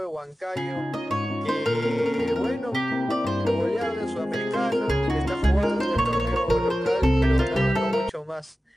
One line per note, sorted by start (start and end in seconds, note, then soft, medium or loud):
0.56 0.92 C#3 soft
0.56 0.91 G#4 medium
0.76 0.92 C#4 soft
0.76 0.93 D#4 soft
0.76 0.93 F4 soft
0.93 1.23 C#4 soft
0.93 1.24 D#4 soft
0.93 1.24 F4 soft
0.93 1.10 D#5 medium
1.10 1.47 G#2 soft
1.10 1.46 C#5 medium
1.30 1.46 C#4 soft
1.30 1.46 D#4 soft
1.30 1.47 F4 soft
1.47 1.62 C#4 soft
1.47 1.62 D#4 soft
1.47 1.62 F4 soft
1.47 1.65 C5 medium
1.66 2.01 A#2 soft
1.66 1.73 A#4 medium
1.75 1.81 A#4 soft
1.82 2.00 A#3 soft
1.82 2.00 C4 soft
1.82 2.01 C#4 soft
1.82 1.89 A#4 soft
1.91 1.97 A#4 soft
1.98 2.31 A#3 soft
1.98 2.31 C4 soft
1.98 2.31 C#4 soft
1.98 2.04 A#4 soft
2.06 2.12 A#4 soft
2.14 2.54 F2 medium
2.14 2.18 A#4 soft
2.19 2.26 A#4 soft
2.28 2.34 A#4 soft
2.36 2.54 A#3 soft
2.36 2.55 C4 soft
2.36 2.55 C#4 soft
2.36 2.42 A#4 soft
2.44 2.49 A#4 soft
2.55 2.69 A#3 soft
2.55 2.69 C4 soft
2.55 2.70 C#4 soft
2.72 3.07 C3 medium
2.72 3.11 G4 medium
2.91 3.06 A#3 soft
2.91 3.07 C4 soft
2.91 3.07 E4 soft
3.07 3.37 A#3 soft
3.07 3.37 C4 soft
3.07 3.38 E4 soft
3.07 3.26 D5 medium
3.24 3.61 G2 medium
3.24 3.46 C5 medium
3.44 3.60 A#3 soft
3.44 3.61 C4 soft
3.44 3.61 E4 soft
3.44 3.81 A#4 medium
3.61 3.76 A#3 soft
3.61 3.76 C4 soft
3.61 3.76 E4 soft
3.80 4.16 F2 soft
3.80 4.32 G#4 soft
3.99 4.15 G#3 soft
3.99 4.15 C4 soft
3.99 4.16 F4 soft
4.16 4.47 G#3 soft
4.16 4.47 C4 soft
4.16 4.47 F4 soft
4.33 4.70 C3 soft
4.33 4.53 G#4 medium
4.53 4.70 G#3 soft
4.53 4.70 C4 soft
4.53 4.71 F4 soft
4.53 4.71 C5 soft
4.71 4.85 G#3 soft
4.71 4.86 C4 soft
4.71 4.86 F4 soft
4.71 4.88 A#4 medium
4.87 5.24 C#2 medium
4.87 5.24 C#3 medium
4.87 5.08 G#4 medium
5.07 5.23 C#4 soft
5.07 5.24 D#4 soft
5.07 5.24 F4 soft
5.07 5.26 F#4 soft
5.25 5.55 C#4 soft
5.25 5.55 D#4 soft
5.25 5.55 F4 soft
5.25 5.43 F4 medium
5.43 5.56 C#2 medium
5.43 5.79 G#3 medium
5.43 5.49 G#4 medium
5.62 5.78 C#4 soft
5.62 5.78 D#4 soft
5.62 5.78 F4 soft
5.62 5.80 A#4 soft
5.79 5.93 C#4 soft
5.79 5.93 D#4 soft
5.79 5.93 F4 soft
5.79 5.98 C5 medium
5.95 6.30 A#1 medium
5.95 6.31 A#3 medium
5.95 6.04 C#5 medium
6.06 6.12 C#5 medium
6.13 6.32 A#4 soft
6.13 6.32 C5 soft
6.13 6.18 C#5 medium
6.13 6.32 C#5 soft
6.20 6.26 C#5 medium
6.27 6.34 C#5 soft
6.33 6.62 A#4 soft
6.33 6.62 C5 soft
6.33 6.62 C#5 soft
6.33 6.42 C#5 soft
6.48 6.61 A#1 medium
6.48 6.84 F3 medium
6.48 6.70 A#4 medium
6.68 6.84 A#4 soft
6.68 6.84 C5 soft
6.68 6.85 C5 medium
6.68 6.85 C#5 soft
6.86 6.99 A#4 soft
6.86 7.02 A#4 medium
6.86 6.99 C5 soft
6.86 7.00 C#5 soft
7.02 7.37 C2 medium
7.02 7.38 C4 medium
7.02 7.21 A4 medium
7.21 7.38 G4 medium
7.21 7.37 A#4 soft
7.21 7.38 C5 soft
7.21 7.38 E5 soft
7.38 7.55 F4 medium
7.38 7.68 A#4 soft
7.38 7.68 C5 soft
7.38 7.68 E5 soft
7.54 7.68 C2 medium
7.54 7.91 G3 medium
7.54 7.74 G4 medium
7.75 7.92 A4 medium
7.75 7.91 A#4 soft
7.75 7.92 C5 soft
7.75 7.92 E5 soft
7.92 8.06 A#4 soft
7.92 8.09 A#4 medium
7.92 8.06 C5 soft
7.92 8.07 E5 soft